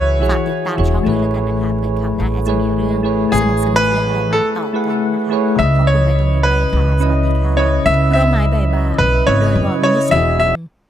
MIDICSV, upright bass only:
0, 0, Header, 1, 2, 480
1, 0, Start_track
1, 0, Tempo, 566038
1, 902, Time_signature, 4, 2, 24, 8
1, 8949, End_track
2, 0, Start_track
2, 0, Title_t, "Upright bass"
2, 0, Program_c, 0, 32
2, 0, Note_on_c, 0, 37, 94
2, 181, Note_off_c, 0, 37, 0
2, 181, Note_on_c, 0, 35, 92
2, 263, Note_off_c, 0, 35, 0
2, 662, Note_on_c, 0, 28, 89
2, 820, Note_off_c, 0, 28, 0
2, 902, Note_on_c, 0, 33, 99
2, 1797, Note_off_c, 0, 33, 0
2, 1863, Note_on_c, 0, 33, 90
2, 2757, Note_off_c, 0, 33, 0
2, 2821, Note_on_c, 0, 33, 96
2, 3716, Note_off_c, 0, 33, 0
2, 4742, Note_on_c, 0, 37, 98
2, 5637, Note_off_c, 0, 37, 0
2, 5704, Note_on_c, 0, 37, 96
2, 6598, Note_off_c, 0, 37, 0
2, 6664, Note_on_c, 0, 37, 93
2, 7558, Note_off_c, 0, 37, 0
2, 7621, Note_on_c, 0, 35, 100
2, 7780, Note_off_c, 0, 35, 0
2, 7862, Note_on_c, 0, 32, 85
2, 8102, Note_on_c, 0, 42, 94
2, 8115, Note_off_c, 0, 32, 0
2, 8184, Note_off_c, 0, 42, 0
2, 8580, Note_on_c, 0, 28, 96
2, 8949, Note_off_c, 0, 28, 0
2, 8949, End_track
0, 0, End_of_file